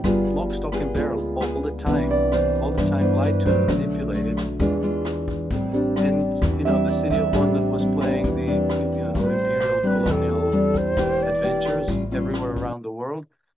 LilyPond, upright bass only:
\new Staff \with { instrumentName = "Upright bass" } { \clef bass \time 4/4 \key a \minor \tempo 4 = 132 g,,2 d,2 | c,2 g,2 | b,,2 e,2 | a,,2 e,2 |
a,,2 e,2 | a,,2 e,2 | e,,2 a,,2 | }